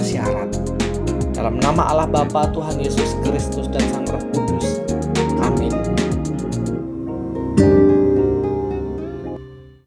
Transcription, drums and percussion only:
0.12 closed hi-hat soft
0.12 mid tom medium
0.12 shaker soft
0.25 closed hi-hat medium
0.25 shaker soft
0.53 shaker medium
0.67 closed hi-hat soft
0.67 shaker soft
0.80 snare medium
0.80 closed hi-hat medium
0.80 shaker soft
0.94 closed hi-hat soft
0.94 shaker soft
1.07 shaker medium
1.21 kick loud
1.21 closed hi-hat soft
1.21 shaker soft
1.35 closed hi-hat medium
1.35 shaker soft
1.62 snare medium
1.62 shaker medium
1.76 kick medium
1.76 closed hi-hat soft
1.76 shaker soft
1.89 closed hi-hat medium
1.89 shaker soft
2.03 closed hi-hat soft
2.16 mid tom medium
2.16 shaker medium
2.30 closed hi-hat soft
2.30 shaker soft
2.43 kick loud
2.43 closed hi-hat medium
2.43 shaker soft
2.71 shaker medium
2.84 closed hi-hat soft
2.84 shaker soft
2.97 snare medium
2.97 closed hi-hat medium
2.97 shaker soft
3.11 closed hi-hat soft
3.11 shaker soft
3.25 shaker medium
3.39 kick loud
3.39 closed hi-hat soft
3.39 shaker soft
3.52 closed hi-hat medium
3.52 shaker soft
3.79 snare medium
3.79 shaker medium
3.93 closed hi-hat soft
3.93 shaker soft
4.07 closed hi-hat medium
4.07 shaker soft
4.20 closed hi-hat soft
4.34 mid tom medium
4.34 shaker medium
4.48 closed hi-hat soft
4.48 mid tom medium
4.48 shaker soft
4.61 closed hi-hat medium
4.61 shaker soft
4.75 closed hi-hat soft
4.75 shaker soft
4.88 shaker medium
5.02 closed hi-hat soft
5.02 shaker soft
5.15 snare medium
5.15 closed hi-hat medium
5.15 shaker soft
5.29 closed hi-hat soft
5.29 shaker soft
5.43 shaker medium
5.57 kick loud
5.57 closed hi-hat soft
5.57 shaker soft
5.70 closed hi-hat medium
5.70 shaker soft
5.84 closed hi-hat soft
5.84 shaker soft
5.98 snare medium
5.98 shaker medium
6.12 kick loud
6.12 closed hi-hat soft
6.12 shaker soft
6.25 closed hi-hat medium
6.25 shaker soft
6.39 closed hi-hat soft
6.39 shaker soft
6.52 mid tom medium
6.52 shaker medium
6.66 closed hi-hat soft
6.66 shaker soft
7.07 shaker medium
7.21 shaker soft
8.71 shaker medium
8.84 shaker soft
8.98 shaker soft
9.25 shaker medium

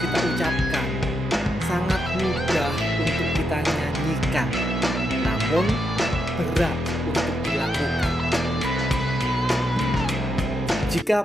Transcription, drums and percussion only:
0.15 snare loud
0.15 ride medium
0.44 ride medium
0.59 kick medium
0.74 ride medium
1.02 kick medium
1.02 ride medium
1.31 snare loud
1.31 ride medium
1.46 kick medium
1.61 ride medium
1.90 kick loud
1.90 ride medium
2.19 ride medium
2.48 snare loud
2.48 ride medium
2.78 ride medium
3.07 ride medium
3.35 kick medium
3.35 ride medium
3.65 snare loud
3.65 ride medium
3.95 ride medium
4.23 kick loud
4.23 ride medium
4.53 snare soft
4.53 ride medium
4.82 snare loud
4.82 ride medium
5.11 ride medium
5.25 kick medium
5.40 ride medium
5.69 kick medium
5.69 ride medium
5.98 snare loud
5.98 ride medium
6.13 kick medium
6.27 ride medium
6.56 kick loud
6.56 ride medium
6.56 shaker medium
6.86 snare soft
6.86 ride medium
6.86 shaker medium
7.15 snare loud
7.15 ride medium
7.15 shaker medium
7.45 ride medium
7.45 shaker medium
7.74 ride medium
7.74 shaker medium
8.03 kick medium
8.03 ride medium
8.03 shaker medium
8.31 snare loud
8.31 ride medium
8.31 shaker medium
8.61 ride medium
8.61 shaker medium
8.77 snare soft
8.91 kick loud
8.91 ride loud
8.91 shaker medium
9.20 ride medium
9.20 shaker medium
9.49 snare loud
9.49 ride medium
9.49 shaker medium
9.79 ride medium
9.79 shaker medium
9.94 kick medium
9.94 snare soft
10.09 ride loud
10.09 shaker medium
10.38 kick medium
10.38 ride medium
10.38 shaker medium
10.67 snare loud
10.67 ride medium
10.67 shaker medium
10.83 kick medium
10.97 ride medium
10.97 shaker medium

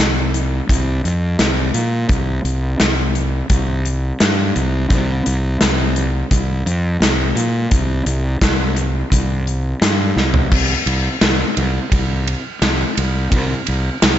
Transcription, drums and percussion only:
0.34 closed hi-hat medium
0.69 kick medium
0.69 closed hi-hat medium
1.05 closed hi-hat medium
1.39 snare medium
1.39 closed hi-hat medium
1.74 closed hi-hat medium
2.09 kick medium
2.09 closed hi-hat medium
2.45 closed hi-hat medium
2.80 snare medium
2.80 closed hi-hat medium
3.15 closed hi-hat medium
3.50 kick medium
3.50 closed hi-hat medium
3.85 closed hi-hat soft
4.20 snare medium
4.20 closed hi-hat medium
4.56 closed hi-hat medium
4.90 kick medium
4.90 closed hi-hat medium
5.26 closed hi-hat medium
5.61 snare loud
5.61 closed hi-hat medium
5.96 closed hi-hat medium
6.31 kick medium
6.31 closed hi-hat medium
6.67 closed hi-hat medium
7.02 snare loud
7.02 closed hi-hat medium
7.37 closed hi-hat medium
7.71 kick medium
7.71 closed hi-hat medium
8.06 closed hi-hat medium
8.41 kick medium
8.41 snare medium
8.41 closed hi-hat medium
8.76 closed hi-hat medium
9.12 kick medium
9.12 closed hi-hat medium
9.47 closed hi-hat soft
9.82 snare loud
9.82 closed hi-hat medium
10.17 snare soft
10.34 floor tom medium
10.52 kick medium
10.52 crash medium
10.87 ride medium
11.21 snare loud
11.21 ride medium
11.57 ride medium
11.92 kick medium
11.92 ride medium
12.27 ride medium
12.62 snare medium
12.62 ride medium
12.97 ride medium
13.32 kick medium
13.32 ride medium
13.67 ride medium
14.02 snare loud
14.02 ride loud

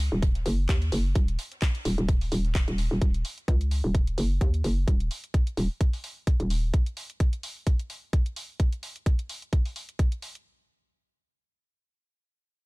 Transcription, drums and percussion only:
0.00 closed hi-hat medium
0.22 kick loud
0.22 closed hi-hat medium
0.35 snare soft
0.35 closed hi-hat soft
0.46 closed hi-hat medium
0.46 open hi-hat loud
0.69 kick loud
0.69 snare loud
0.69 clap loud
0.69 closed hi-hat medium
0.82 closed hi-hat soft
0.92 closed hi-hat medium
0.92 open hi-hat loud
1.15 kick loud
1.15 closed hi-hat medium
1.28 closed hi-hat soft
1.39 closed hi-hat medium
1.39 open hi-hat loud
1.52 snare soft
1.52 closed hi-hat soft
1.61 kick loud
1.61 snare loud
1.61 clap loud
1.61 closed hi-hat medium
1.75 closed hi-hat soft
1.85 closed hi-hat medium
1.85 open hi-hat loud
1.98 closed hi-hat soft
2.09 kick loud
2.09 closed hi-hat medium
2.21 closed hi-hat soft
2.21 open hi-hat medium
2.32 closed hi-hat medium
2.32 open hi-hat loud
2.45 snare soft
2.45 closed hi-hat soft
2.55 kick loud
2.55 snare loud
2.55 clap loud
2.55 closed hi-hat medium
2.68 snare soft
2.68 closed hi-hat soft
2.78 closed hi-hat medium
2.78 open hi-hat loud
2.91 snare soft
3.02 kick loud
3.02 closed hi-hat medium
3.14 closed hi-hat soft
3.25 open hi-hat medium
3.38 closed hi-hat soft
3.48 kick loud
3.48 closed hi-hat medium
3.61 closed hi-hat soft
3.71 open hi-hat loud
3.95 kick loud
3.95 closed hi-hat medium
4.07 closed hi-hat soft
4.18 open hi-hat medium
4.41 kick loud
4.41 closed hi-hat medium
4.54 closed hi-hat soft
4.64 open hi-hat loud
4.88 kick loud
4.88 closed hi-hat medium
5.00 closed hi-hat soft
5.11 open hi-hat medium
5.24 closed hi-hat soft
5.34 kick loud
5.34 closed hi-hat medium
5.47 closed hi-hat soft
5.57 open hi-hat medium
5.81 kick loud
5.81 closed hi-hat medium
5.93 open hi-hat medium
6.04 open hi-hat medium
6.27 kick loud
6.27 closed hi-hat medium
6.40 closed hi-hat soft
6.50 open hi-hat medium
6.74 kick loud
6.74 closed hi-hat medium
6.86 closed hi-hat soft
6.97 open hi-hat medium
7.10 closed hi-hat soft
7.20 kick loud
7.20 closed hi-hat medium
7.33 closed hi-hat medium
7.43 open hi-hat medium
7.67 kick loud
7.67 closed hi-hat medium
7.79 closed hi-hat soft
7.90 open hi-hat medium
8.13 kick loud
8.13 closed hi-hat medium
8.26 closed hi-hat soft
8.36 open hi-hat medium
8.60 kick loud
8.60 closed hi-hat medium
8.72 closed hi-hat soft
8.83 open hi-hat medium
8.96 closed hi-hat soft
9.06 kick loud
9.06 closed hi-hat medium
9.19 closed hi-hat soft
9.29 open hi-hat medium
9.42 closed hi-hat soft
9.53 kick loud
9.53 closed hi-hat medium
9.65 open hi-hat medium
9.76 open hi-hat medium
9.89 closed hi-hat soft
9.99 kick loud
9.99 closed hi-hat medium
10.12 closed hi-hat soft
10.22 open hi-hat medium
10.35 closed hi-hat soft

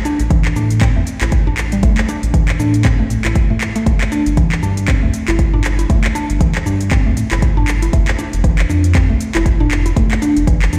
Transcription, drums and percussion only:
0.05 closed hi-hat soft
0.05 shaker medium
0.20 closed hi-hat soft
0.20 shaker medium
0.30 kick loud
0.30 closed hi-hat medium
0.30 shaker soft
0.45 clap medium
0.56 shaker medium
0.70 closed hi-hat soft
0.70 shaker medium
0.81 kick loud
0.81 clap loud
0.81 closed hi-hat medium
0.81 shaker soft
1.07 closed hi-hat soft
1.07 shaker loud
1.21 clap medium
1.21 closed hi-hat soft
1.21 shaker medium
1.32 kick loud
1.32 closed hi-hat medium
1.32 shaker soft
1.47 mid tom medium
1.58 clap medium
1.58 shaker medium
1.72 closed hi-hat soft
1.72 shaker medium
1.83 kick loud
1.83 closed hi-hat medium
1.83 mid tom medium
1.83 shaker soft
1.98 clap medium
2.09 closed hi-hat soft
2.09 shaker medium
2.23 closed hi-hat soft
2.23 shaker medium
2.34 kick loud
2.34 closed hi-hat medium
2.34 shaker soft
2.49 clap medium
2.60 shaker medium
2.74 closed hi-hat soft
2.74 shaker medium
2.85 kick loud
2.85 clap medium
2.85 closed hi-hat medium
2.85 shaker soft
3.10 closed hi-hat soft
3.10 mid tom medium
3.10 shaker medium
3.25 clap medium
3.25 closed hi-hat soft
3.25 shaker medium
3.35 kick loud
3.35 closed hi-hat medium
3.35 shaker soft
3.50 mid tom medium
3.61 clap medium
3.61 shaker medium
3.76 closed hi-hat soft
3.76 shaker medium
3.86 kick loud
3.86 closed hi-hat medium
3.86 mid tom medium
3.86 shaker soft
4.01 clap medium
4.12 closed hi-hat soft
4.12 shaker medium
4.26 closed hi-hat soft
4.26 shaker soft
4.37 kick loud
4.37 closed hi-hat medium
4.37 shaker soft
4.52 clap medium
4.63 shaker medium
4.77 closed hi-hat soft
4.77 shaker medium
4.88 kick loud
4.88 clap medium
4.88 closed hi-hat medium
4.88 shaker soft
5.14 closed hi-hat soft
5.14 shaker medium
5.28 clap medium
5.28 closed hi-hat soft
5.28 shaker medium
5.39 kick loud
5.39 closed hi-hat medium
5.39 shaker soft
5.54 mid tom medium
5.64 clap medium
5.64 shaker medium
5.79 closed hi-hat soft
5.79 shaker soft
5.90 kick loud
5.90 closed hi-hat medium
5.90 mid tom medium
5.90 shaker soft
6.04 clap medium
6.15 closed hi-hat soft
6.15 shaker medium
6.30 closed hi-hat soft
6.30 shaker soft
6.41 kick loud
6.41 closed hi-hat medium
6.41 shaker soft
6.55 clap medium
6.66 shaker medium
6.81 closed hi-hat soft
6.81 shaker medium
6.91 kick loud
6.91 clap medium
6.91 closed hi-hat medium
6.91 shaker soft
7.17 closed hi-hat medium
7.17 mid tom loud
7.17 shaker medium
7.31 clap medium
7.31 closed hi-hat soft
7.31 shaker medium
7.42 kick loud
7.42 closed hi-hat medium
7.42 shaker soft
7.57 mid tom loud
7.68 clap medium
7.68 shaker medium
7.82 closed hi-hat soft
7.82 shaker soft
7.93 kick loud
7.93 closed hi-hat medium
7.93 mid tom medium
7.93 shaker soft
8.08 clap medium
8.19 closed hi-hat soft
8.19 shaker medium
8.33 closed hi-hat soft
8.33 shaker soft
8.44 kick loud
8.44 closed hi-hat medium
8.44 shaker soft
8.59 clap medium
8.70 shaker medium
8.84 closed hi-hat soft
8.84 shaker soft
8.95 kick loud
8.95 clap medium
8.95 closed hi-hat medium
8.95 shaker soft
9.21 closed hi-hat medium
9.21 shaker medium
9.35 clap medium
9.35 closed hi-hat soft
9.35 shaker medium
9.46 kick loud
9.46 closed hi-hat medium
9.46 shaker soft
9.60 mid tom loud
9.71 clap medium
9.71 shaker medium
9.86 closed hi-hat soft
9.86 shaker soft
9.96 kick loud
9.96 closed hi-hat medium
9.96 mid tom medium
9.96 shaker soft
10.11 clap loud
10.22 closed hi-hat soft
10.22 shaker medium
10.37 closed hi-hat soft
10.37 shaker soft
10.47 kick loud
10.47 closed hi-hat medium
10.47 shaker soft
10.62 clap medium
10.73 closed hi-hat soft
10.73 shaker medium

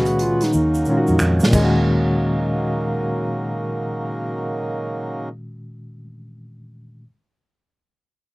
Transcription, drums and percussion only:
0.05 closed hi-hat soft
0.05 shaker soft
0.19 closed hi-hat medium
0.41 snare soft
0.41 closed hi-hat medium
0.41 shaker soft
0.53 shaker medium
0.74 shaker soft
0.85 shaker soft
1.07 shaker soft
1.19 finger snap medium
1.19 shaker medium
1.40 snare medium
1.40 shaker medium
1.53 kick loud
1.53 crash medium
1.53 shaker medium

